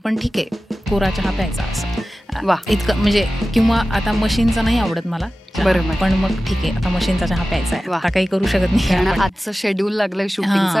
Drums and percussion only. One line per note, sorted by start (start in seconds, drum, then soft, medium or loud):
0.16 snare medium
0.35 snare medium
0.52 snare medium
0.71 snare loud
0.87 kick medium
0.87 crash medium
1.06 kick loud
1.24 snare loud
1.24 crash medium
1.42 kick medium
1.60 kick loud
1.60 crash medium
1.78 kick loud
1.97 snare loud
1.97 crash medium
2.32 kick loud
2.32 crash medium
2.69 snare loud
2.69 crash medium
3.04 kick loud
3.04 crash medium
3.22 kick loud
3.41 snare loud
3.41 crash medium
3.58 kick loud
3.76 kick loud
3.76 crash medium
3.94 kick loud
4.12 snare loud
4.12 crash medium
4.30 kick medium
4.48 kick loud
4.48 crash medium
4.66 kick loud
4.85 snare loud
4.85 crash medium
5.20 kick loud
5.20 crash medium
5.57 snare loud
5.57 crash medium
5.93 kick loud
5.93 crash medium
6.11 kick loud
6.29 snare loud
6.29 crash medium
6.47 kick loud
6.65 kick medium
6.65 crash medium
6.83 kick loud
7.00 snare loud
7.00 crash medium
7.19 kick medium
7.36 kick loud
7.36 crash medium
7.54 kick loud
7.71 snare loud
7.71 crash medium
8.07 kick loud
8.07 crash medium
8.44 snare loud
8.44 crash medium
8.80 kick loud
8.80 crash medium
8.98 kick loud
9.16 snare loud
9.16 crash medium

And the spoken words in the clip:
पण ठीक आहे. कोरा चहा प्यायचा असं. इतकं म्हणजे किंवा आता मशीनचा नाही आवडत मला बरोबर. पण मग ठीक आहे आता मशीनचा चहा प्यायचा आहे. आता काही करू शकत नाही आजचं शेड्यूल हा.